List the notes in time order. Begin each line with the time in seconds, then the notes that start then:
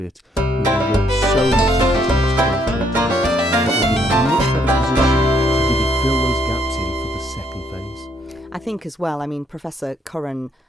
0.36 C2 C3 G3
0.65 E3 G3 C4 E4 C5 G5
0.80 G3
0.94 G1 G2 G3
1.09 B4
1.22 D3 G3 B3 D4 G4 D5 G5
1.37 G3 B3 G4 G5
1.52 F1 F2 G3 A5
1.59 A3
1.67 C4 F5
1.79 F3 A3 C4 F4 C5 A5
1.95 A3 G4
2.08 C2 C3 G3
2.23 C4
2.37 E3 G3 C4 E4 C5 G5
2.53 C4 E4 G4
2.67 A#1 A#2 G#3
2.73 A#3
2.81 D4
2.94 D3 A#3 D4 F4 D5 A#5
3.10 D4 F4 G4 C#5
3.24 F2 A#3 D5
3.38 G4 E5
3.52 D3 A#3 D4 F4 D5 F5 A#5
3.67 D4 F4 F#5
3.82 F1 F2 A3 F5
3.97 G5
4.09 F3 A3 C4 F4 G4 C5 A5
4.26 F4 A#5
4.39 C2 C3 G3 C6
4.55 C4
4.67 E3 G3 C4 D4 E4 D5 G5
4.83 G4
4.95 C2 C3 E3 G3 C4 D4 E4 D5 G5 C6
4.99 C4 E4
5.03 G4